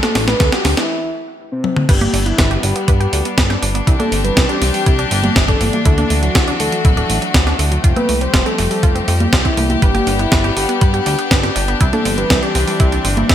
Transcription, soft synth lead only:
0.03 0.24 A4 loud
0.28 0.49 B4 medium
0.53 0.74 G4 medium
0.77 1.09 E4 loud
1.52 1.84 C4 loud
1.89 2.21 G4 loud
2.26 2.58 E4 loud
2.63 2.95 G4 loud
3.01 3.22 G4 medium
4.00 4.21 A4 loud
4.24 4.46 B4 medium
4.49 4.70 G4 loud
4.74 5.06 G4 loud
5.48 5.80 A4 loud
5.86 6.18 A4 loud
6.23 6.55 F#4 loud
6.60 6.92 A4 loud
6.97 7.19 A4 medium
7.96 8.18 B4 loud
8.21 8.42 C5 loud
8.46 8.67 A4 medium
8.71 9.03 A4 loud
9.45 9.77 E4 loud
9.82 10.14 G4 loud
10.20 10.51 E4 loud
10.57 10.89 G4 loud
10.94 11.15 G4 medium
11.93 12.14 A4 medium
12.18 12.39 B4 medium
12.43 12.64 G4 medium
12.68 12.99 G4 loud

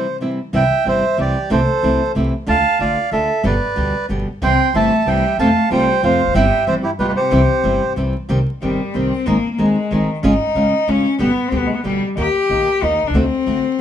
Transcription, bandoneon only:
0.00 0.17 C5 medium
0.55 0.84 E5 medium
0.55 0.88 G5 loud
0.88 1.17 C5 medium
0.88 1.20 E5 medium
1.21 1.50 G4 medium
1.21 1.50 D5 medium
1.52 2.12 A4 medium
1.52 2.12 C5 medium
2.48 2.78 F5 medium
2.48 2.81 A5 loud
2.81 3.10 D5 medium
2.81 3.10 F5 medium
3.13 3.42 A4 medium
3.13 3.45 E5 medium
3.46 4.06 B4 medium
3.46 4.06 D5 medium
4.43 4.73 G5 medium
4.43 4.76 C6 loud
4.76 5.05 E5 medium
4.76 5.08 A5 loud
5.07 5.37 E5 medium
5.07 5.37 G5 medium
5.40 5.69 F5 medium
5.40 5.69 A5 loud
5.72 6.02 C5 medium
5.72 6.05 G5 loud
6.04 6.34 C5 medium
6.04 6.34 F5 medium
6.35 6.65 E5 medium
6.35 6.65 G5 loud
6.67 6.75 C5 medium
6.67 6.74 E5 medium
6.83 6.91 E4 medium
6.83 6.90 G4 medium
6.99 7.07 G4 medium
6.99 7.07 B4 medium
7.08 7.12 G4 medium
7.08 7.12 B4 medium
7.16 7.93 G4 medium
7.16 7.93 C5 medium

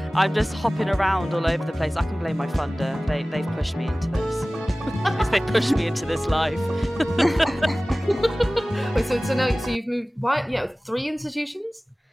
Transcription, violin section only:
4.14 5.72 A4 medium
4.14 5.72 A5 loud
5.75 6.28 G#4 medium
5.75 6.28 G#5 medium
6.29 7.60 A#4 medium
6.29 7.60 A#5 medium
7.63 8.15 F#4 medium
7.63 8.15 F#5 medium
8.16 9.76 G#4 medium
8.16 9.76 G#5 loud

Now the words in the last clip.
I'm just hopping around all over the place. I can blame my funder. They they've pushed me into this. It's- they pushed me into this life. Wait, so so now so you've moved why yeah, three institutions?